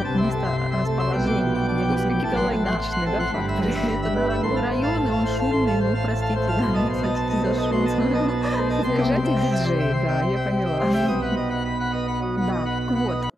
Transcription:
<<
  \new Staff \with { instrumentName = "Pipe organ" } { \time 4/4 \key b \phrygian \tempo 4 = 109 a''16 <e'' c'''>16 a'16 <e'' c'''>16 c'''16 <e'' c'''>16 a'16 <e'' c'''>16 g''16 <g'' d'''>16 g'16 <g'' d'''>16 d'''16 <g'' d'''>16 g'16 <g'' d'''>16 | a''16 <fis'' c'''>16 a'16 <fis'' c'''>16 c'''16 <fis'' c'''>16 a'16 <fis'' c'''>16 b''16 <e'' b''>16 b'16 <e'' b''>16 b''16 <e'' b''>16 b'16 <e'' b''>16 | c'''16 <f'' a''>16 c''16 <f'' a''>16 a''16 <f'' a''>16 c''16 <f'' a''>16 c'''16 <f'' a''>16 c''16 <f'' a''>16 a''16 <f'' a''>16 c''16 <f'' a''>16 | c'''16 <dis'' a''>16 c''16 <dis'' a''>16 a''16 <dis'' a''>16 c''16 <dis'' a''>16 c'''16 <dis'' a''>16 c''16 <dis'' a''>16 a''16 <dis'' a''>16 c''16 <dis'' a''>16 |
c'''16 <e'' g''>16 c''16 <e'' g''>16 g''16 <e'' g''>16 c''16 <e'' g''>16 c'''16 <e'' g''>16 c''16 <e'' g''>16 g''16 <e'' g''>16 c''16 <e'' g''>16 | dis'''16 <fis'' b''>16 dis''16 <fis'' b''>16 b''16 <fis'' b''>16 dis''16 <fis'' b''>16 dis'''16 <fis'' b''>16 dis''16 <fis'' b''>16 b''16 <fis'' b''>16 dis''16 <fis'' b''>16 | }
  \new Staff \with { instrumentName = "Pipe organ" } { \clef bass \time 4/4 \key b \phrygian << { c4. a16 r16 b,4 d'16 r16 b16 r16 | a,4. c'16 r16 g,4. b16 r16 | a,4. a16 r16 a,4. a16 r16 | b,4. a16 r16 fis16 r4 r16 a16 r16 |
c4. g16 r16 c'16 r4 r16 g16 r16 | b,4. b16 r16 fis16 r4 r16 b16 r16 | } \\ { c,2 b,,2 | a,,2 g,,2 | a,,2 a,,2 | b,,1 |
c,1 | b,,1 | } >> }
>>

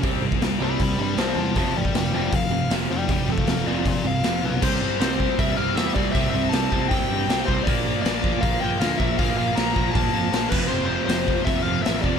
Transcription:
<<
  \new Staff \with { instrumentName = "Lead electric guitar" } { \time 4/4 \key c \major \tempo 4 = 158 << { r4. <d'' b''>8 <d'' b''>8 <d'' b''>8 <c'' a''>8 <c'' a''>8 | <c'' a''>8 <d'' g''>8 <d'' g''>8 <d'' g''>8 f''4 r8 <d'' g''>8 | <d'' g''>8 <a' f''>8 <a' f''>8 <f' d''>8 <f' d''>8 f''4. | r1 |
r1 | r1 | r1 | r1 | } \\ { r1 | r1 | r2. r8 b'8 | c''4 c''4 e''8 f''8 e''8 d''8 |
e''8 e''8 a''4 g''4. c''8 | d''4 d''4 f''8 g''8 f''8 e''8 | f''8 f''8 bes''4 a''4. b'8 | c''8 c''8 c''4 e''8 f''8 e''8 d''8 | } >> }
  \new Staff \with { instrumentName = "Distorted electric guitar" } { \clef bass \time 4/4 \key c \major <c g c'>1 | <f, c f>1 | <f, c f>1 | <c g c'>1 |
<c g c'>1 | <bes, f bes>1 | <bes, f bes>2.~ <bes, f bes>8 <f, c f>8~ | <f, c f>2.~ <f, c f>8 <f, c f>8 | }
  \new Staff \with { instrumentName = "Distorted electric guitar" } { \clef bass \time 4/4 \key c \major <c g c'>8 <c g>8 <c g>8 <c g c'>8 <c g>8 <c g>8 <c g c'>8 <c g>8 | <f, c f>8 <f, c>8 <f, c>8 <f, c f>8 <f, c>8 <f, c>8 <f, c f>8 <f, c>8 | <f, c>8 <f, c>8 <f, c>8 <f, c f>8 <f, c>8 <f, c>8 <f, c f>8 <f, c>8 | <c g c'>8 <c g c'>8 <c g c'>8 <c g c'>8 <c g c'>8 <c g c'>8 <c g c'>8 <c g c'>8 |
<c g c'>8 <c g c'>8 <c g c'>8 <c g c'>8 <c g c'>8 <c g c'>8 <c g c'>8 <c g c'>8 | <bes, f bes>8 <bes, f bes>8 <bes, f bes>8 <bes, f bes>8 <bes, f bes>8 <bes, f bes>8 <bes, f bes>8 <bes, f bes>8 | <bes, f bes>8 <bes, f bes>8 <bes, f bes>8 <bes, f bes>8 <bes, f bes>8 <bes, f bes>8 <bes, f bes>8 <f, c f>8 | <f, c f>8 <f, c f>8 <f, c f>8 <f, c f>8 <f, c f>8 <f, c f>8 <f, c f>8 <f, c f>8 | }
  \new Staff \with { instrumentName = "Overdriven electric guitar" } { \clef bass \time 4/4 \key c \major <c g c'>8 <c g>8 <c g>8 <c g c'>8 <c g>8 <c g>8 <c g c'>8 <c g>8 | <f, c f>8 <f, c>8 <f, c>8 <f, c f>8 <f, c>8 <f, c>8 <f, c f>8 <f, c>8 | <f, c>8 <f, c>8 <f, c>8 <f, c f>8 <f, c>8 <f, c>8 <f, c f>8 <f, c>8 | <c g c'>8 <c g c'>8 <c g c'>8 <c g c'>8 <c g c'>8 <c g c'>8 <c g c'>8 <c g c'>8 |
<c g c'>8 <c g c'>8 <c g c'>8 <c g c'>8 <c g c'>8 <c g c'>8 <c g c'>8 <c g c'>8 | <bes, f bes>8 <bes, f bes>8 <bes, f bes>8 <bes, f bes>8 <bes, f bes>8 <bes, f bes>8 <bes, f bes>8 <bes, f bes>8 | <bes, f bes>8 <bes, f bes>8 <bes, f bes>8 <bes, f bes>8 <bes, f bes>8 <bes, f bes>8 <bes, f bes>8 <f, c f>8 | <f, c f>8 <f, c f>8 <f, c f>8 <f, c f>8 <f, c f>8 <f, c f>8 <f, c f>8 <f, c f>8 | }
  \new Staff \with { instrumentName = "Picked electric bass" } { \clef bass \time 4/4 \key c \major c,8 c,8 c,8 c,8 c,8 g,8 c,8 e,8 | f,,8 a,,8 f,,8 f,,8 f,,4 f,,8 f,,8 | f,,8 f,,8 f,,8 f,,8 f,,8 c,8 f,,8 b,,8 | c,4 c,4 c,8 c,8 e,8 c,8 |
c,8 c,8 c,8 c,8 c,8 g,8 c,8 c,8 | bes,,4 bes,,4 bes,,8 bes,,8 d,8 bes,,8 | bes,,8 bes,,8 bes,,8 bes,,8 bes,,8 f,8 bes,,8 f,,8 | f,,4 f,,4 f,,8 f,,8 a,,8 f,,8 | }
  \new DrumStaff \with { instrumentName = "Drums" } \drummode { \time 4/4 <hho bd>8. bd16 <hho sn>4 <hho bd>4 <hho sn>4 | <hho bd>8. bd16 <hho sn>4 <hho bd>4 <hho sn>4 | <hho bd>8. bd16 <hho sn>4 <hho bd>4 <hho sn>4 | <cymc bd>4 <hho sn>8 bd8 <hho bd>4 <hho sn>8 bd8 |
<hho bd>4 <hho sn>8 bd8 <hho bd>4 <hho sn>8 bd8 | <hho bd>4 <hho sn>8 bd8 <hho bd>4 <hho sn>8 bd8 | <hho bd>4 <hho sn>8 bd8 <hho bd>4 <hho sn>8 <cymc bd>8 | r4 <hho sn>8 bd8 <hho bd>4 <hho sn>8 bd8 | }
>>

